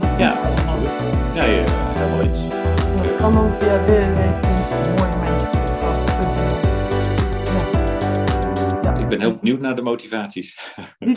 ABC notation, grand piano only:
X:1
M:4/4
L:1/8
Q:1/4=109
K:Bm
V:1 name="Grand piano"
[A,B,DF] [A,B,DF] [A,B,DE] [A,B,DF] [A,B,DF] [A,B,DE] [A,B,DA] [G,B,EG]- | [G,B,EG] [G,B,EG] [G,B,EG] [G,B,EG] [G,B,EG] [G,B,EG] [G,B,EG] [G,B,EG] | [A,B,DF] [A,B,DE] [A,B,DF] [A,B,DA] [A,B,DF] [A,B,DF] [A,B,DF] [A,B,DF] | [G,B,DF] [G,B,DF] [G,B,DF] [G,B,DF] [G,B,DE] [G,B,DF] [G,B,DF] [G,B,DF] |
[A,B,DF] z6 z |]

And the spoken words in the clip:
Wat vind ja jij daarvan? absoluut. Nee, eh, helemaal eens. Ik, en dat eh, kan dan via www.mooiemensenpodcast.nl. Ja. Ja. ik ben heel benieuwd naar de motivaties. Die